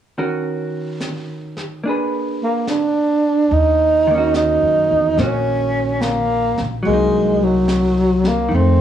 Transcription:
0, 0, Header, 1, 5, 480
1, 0, Start_track
1, 0, Key_signature, -6, "minor"
1, 0, Tempo, 833333
1, 101, Time_signature, 4, 2, 24, 8
1, 5069, End_track
2, 0, Start_track
2, 0, Title_t, "Hollow-body jazz guitar"
2, 0, Program_c, 0, 26
2, 103, Note_on_c, 0, 51, 31
2, 105, Note_on_c, 0, 61, 37
2, 108, Note_on_c, 0, 66, 38
2, 110, Note_on_c, 0, 70, 34
2, 1057, Note_on_c, 0, 58, 29
2, 1063, Note_off_c, 0, 51, 0
2, 1065, Note_off_c, 0, 61, 0
2, 1066, Note_off_c, 0, 66, 0
2, 1067, Note_off_c, 0, 70, 0
2, 1068, Note_on_c, 0, 62, 34
2, 1078, Note_on_c, 0, 68, 33
2, 1090, Note_on_c, 0, 71, 35
2, 2020, Note_off_c, 0, 58, 0
2, 2026, Note_off_c, 0, 62, 0
2, 2031, Note_off_c, 0, 68, 0
2, 2037, Note_off_c, 0, 71, 0
2, 2345, Note_on_c, 0, 51, 44
2, 2366, Note_on_c, 0, 58, 43
2, 2389, Note_on_c, 0, 61, 45
2, 2407, Note_on_c, 0, 66, 49
2, 2981, Note_off_c, 0, 58, 0
2, 2987, Note_on_c, 0, 58, 28
2, 2990, Note_off_c, 0, 61, 0
2, 2997, Note_on_c, 0, 61, 34
2, 2999, Note_off_c, 0, 66, 0
2, 3006, Note_on_c, 0, 66, 36
2, 3930, Note_off_c, 0, 58, 0
2, 3932, Note_on_c, 0, 54, 38
2, 3939, Note_off_c, 0, 51, 0
2, 3950, Note_off_c, 0, 61, 0
2, 3954, Note_off_c, 0, 66, 0
2, 3970, Note_on_c, 0, 58, 40
2, 3994, Note_on_c, 0, 63, 44
2, 4886, Note_off_c, 0, 54, 0
2, 4888, Note_on_c, 0, 51, 36
2, 4915, Note_off_c, 0, 58, 0
2, 4923, Note_on_c, 0, 57, 36
2, 4927, Note_off_c, 0, 63, 0
2, 5069, Note_off_c, 0, 51, 0
2, 5069, Note_off_c, 0, 57, 0
2, 5069, End_track
3, 0, Start_track
3, 0, Title_t, "Tenor saxophone"
3, 0, Program_c, 1, 66
3, 1401, Note_on_c, 1, 58, 50
3, 1536, Note_off_c, 1, 58, 0
3, 1550, Note_on_c, 1, 62, 61
3, 2033, Note_on_c, 1, 63, 70
3, 2042, Note_off_c, 1, 62, 0
3, 2507, Note_off_c, 1, 63, 0
3, 2511, Note_on_c, 1, 63, 63
3, 2964, Note_off_c, 1, 63, 0
3, 2994, Note_on_c, 1, 61, 70
3, 3463, Note_on_c, 1, 58, 69
3, 3472, Note_off_c, 1, 61, 0
3, 3846, Note_off_c, 1, 58, 0
3, 3950, Note_on_c, 1, 56, 69
3, 4284, Note_on_c, 1, 54, 68
3, 4293, Note_off_c, 1, 56, 0
3, 4768, Note_on_c, 1, 58, 60
3, 4777, Note_off_c, 1, 54, 0
3, 4922, Note_on_c, 1, 60, 67
3, 4931, Note_off_c, 1, 58, 0
3, 5069, Note_off_c, 1, 60, 0
3, 5069, End_track
4, 0, Start_track
4, 0, Title_t, "Upright bass"
4, 0, Program_c, 2, 32
4, 2022, Note_on_c, 2, 39, 68
4, 2640, Note_off_c, 2, 39, 0
4, 2663, Note_on_c, 2, 42, 43
4, 2812, Note_off_c, 2, 42, 0
4, 2828, Note_on_c, 2, 40, 52
4, 2975, Note_off_c, 2, 40, 0
4, 2979, Note_on_c, 2, 34, 64
4, 3769, Note_off_c, 2, 34, 0
4, 3800, Note_on_c, 2, 34, 55
4, 3936, Note_off_c, 2, 34, 0
4, 3953, Note_on_c, 2, 36, 62
4, 4883, Note_off_c, 2, 36, 0
4, 4905, Note_on_c, 2, 41, 69
4, 5069, Note_off_c, 2, 41, 0
4, 5069, End_track
5, 0, Start_track
5, 0, Title_t, "Drums"
5, 96, Note_on_c, 9, 25, 22
5, 579, Note_on_c, 9, 38, 30
5, 579, Note_on_c, 9, 44, 42
5, 637, Note_off_c, 9, 38, 0
5, 637, Note_off_c, 9, 44, 0
5, 902, Note_on_c, 9, 38, 18
5, 960, Note_off_c, 9, 38, 0
5, 1063, Note_off_c, 9, 25, 0
5, 1063, Note_on_c, 9, 25, 26
5, 1540, Note_on_c, 9, 38, 31
5, 1540, Note_on_c, 9, 44, 47
5, 1598, Note_off_c, 9, 38, 0
5, 1598, Note_off_c, 9, 44, 0
5, 2019, Note_off_c, 9, 25, 0
5, 2019, Note_on_c, 9, 25, 29
5, 2500, Note_on_c, 9, 38, 34
5, 2500, Note_on_c, 9, 44, 44
5, 2558, Note_off_c, 9, 38, 0
5, 2558, Note_off_c, 9, 44, 0
5, 2982, Note_off_c, 9, 25, 0
5, 2982, Note_on_c, 9, 25, 32
5, 2982, Note_on_c, 9, 38, 23
5, 3039, Note_off_c, 9, 38, 0
5, 3465, Note_on_c, 9, 38, 37
5, 3465, Note_on_c, 9, 44, 39
5, 3522, Note_off_c, 9, 38, 0
5, 3522, Note_off_c, 9, 44, 0
5, 3787, Note_on_c, 9, 38, 22
5, 3845, Note_off_c, 9, 38, 0
5, 3945, Note_off_c, 9, 25, 0
5, 3945, Note_on_c, 9, 25, 32
5, 4424, Note_on_c, 9, 38, 35
5, 4424, Note_on_c, 9, 44, 43
5, 4482, Note_off_c, 9, 38, 0
5, 4482, Note_off_c, 9, 44, 0
5, 4746, Note_on_c, 9, 38, 21
5, 4803, Note_off_c, 9, 38, 0
5, 4902, Note_off_c, 9, 25, 0
5, 4902, Note_on_c, 9, 25, 27
5, 5069, Note_off_c, 9, 25, 0
5, 5069, End_track
0, 0, End_of_file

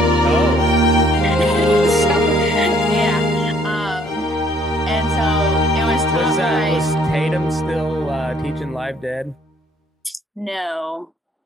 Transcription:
0, 0, Header, 1, 6, 480
1, 0, Start_track
1, 0, Key_signature, -3, "major"
1, 0, Tempo, 1165049
1, 493, Tempo, 1360544
1, 973, Tempo, 1522843
1, 1453, Time_signature, 4, 2, 24, 8
1, 1453, Tempo, 1411765
1, 3482, End_track
2, 0, Start_track
2, 0, Title_t, "Violin section"
2, 0, Program_c, 0, 48
2, 0, Note_on_c, 0, 74, 127
2, 232, Note_off_c, 0, 74, 0
2, 248, Note_on_c, 0, 79, 127
2, 488, Note_on_c, 0, 77, 120
2, 494, Note_off_c, 0, 79, 0
2, 1446, Note_on_c, 0, 79, 105
2, 1451, Note_off_c, 0, 77, 0
2, 2955, Note_off_c, 0, 79, 0
2, 3482, End_track
3, 0, Start_track
3, 0, Title_t, "Violin section"
3, 0, Program_c, 1, 48
3, 0, Note_on_c, 1, 70, 102
3, 494, Note_off_c, 1, 70, 0
3, 497, Note_on_c, 1, 72, 103
3, 721, Note_off_c, 1, 72, 0
3, 722, Note_on_c, 1, 70, 97
3, 972, Note_on_c, 1, 68, 80
3, 973, Note_off_c, 1, 70, 0
3, 1215, Note_off_c, 1, 68, 0
3, 1452, Note_on_c, 1, 67, 76
3, 1452, Note_on_c, 1, 70, 80
3, 2961, Note_off_c, 1, 67, 0
3, 2961, Note_off_c, 1, 70, 0
3, 3482, End_track
4, 0, Start_track
4, 0, Title_t, "Viola section"
4, 0, Program_c, 2, 48
4, 0, Note_on_c, 2, 65, 82
4, 4, Note_on_c, 2, 60, 93
4, 236, Note_on_c, 2, 58, 96
4, 243, Note_off_c, 2, 60, 0
4, 486, Note_on_c, 2, 56, 94
4, 486, Note_on_c, 2, 68, 97
4, 488, Note_off_c, 2, 58, 0
4, 493, Note_off_c, 2, 65, 0
4, 713, Note_on_c, 2, 55, 104
4, 715, Note_off_c, 2, 56, 0
4, 966, Note_on_c, 2, 56, 88
4, 967, Note_on_c, 2, 70, 83
4, 968, Note_off_c, 2, 55, 0
4, 971, Note_off_c, 2, 68, 0
4, 1356, Note_off_c, 2, 70, 0
4, 1363, Note_off_c, 2, 56, 0
4, 1449, Note_on_c, 2, 63, 79
4, 1450, Note_on_c, 2, 51, 77
4, 2959, Note_off_c, 2, 63, 0
4, 2960, Note_off_c, 2, 51, 0
4, 3482, End_track
5, 0, Start_track
5, 0, Title_t, "Cello section"
5, 0, Program_c, 3, 48
5, 0, Note_on_c, 3, 39, 88
5, 1355, Note_off_c, 3, 39, 0
5, 1454, Note_on_c, 3, 39, 76
5, 2963, Note_off_c, 3, 39, 0
5, 3482, End_track
6, 0, Start_track
6, 0, Title_t, "Double bass section"
6, 0, Program_c, 4, 48
6, 0, Note_on_c, 4, 39, 89
6, 1355, Note_off_c, 4, 39, 0
6, 1452, Note_on_c, 4, 39, 84
6, 2961, Note_off_c, 4, 39, 0
6, 3482, End_track
0, 0, End_of_file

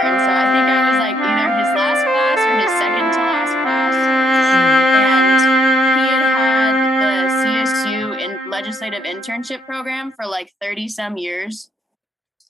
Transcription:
0, 0, Header, 1, 2, 480
1, 0, Start_track
1, 0, Key_signature, 0, "major"
1, 0, Tempo, 1160542
1, 16, Time_signature, 3, 2, 24, 8
1, 976, Tempo, 1276596
1, 3910, End_track
2, 0, Start_track
2, 0, Title_t, "Oboe"
2, 0, Program_c, 0, 68
2, 13, Note_on_c, 0, 60, 58
2, 414, Note_off_c, 0, 60, 0
2, 484, Note_on_c, 0, 62, 54
2, 607, Note_on_c, 0, 77, 51
2, 613, Note_off_c, 0, 62, 0
2, 727, Note_on_c, 0, 74, 55
2, 733, Note_off_c, 0, 77, 0
2, 854, Note_on_c, 0, 72, 55
2, 860, Note_off_c, 0, 74, 0
2, 973, Note_off_c, 0, 72, 0
2, 976, Note_on_c, 0, 69, 57
2, 1095, Note_on_c, 0, 65, 47
2, 1100, Note_off_c, 0, 69, 0
2, 1216, Note_on_c, 0, 64, 47
2, 1221, Note_off_c, 0, 65, 0
2, 1342, Note_on_c, 0, 62, 48
2, 1347, Note_off_c, 0, 64, 0
2, 1459, Note_off_c, 0, 62, 0
2, 1462, Note_on_c, 0, 60, 77
2, 3059, Note_off_c, 0, 60, 0
2, 3910, End_track
0, 0, End_of_file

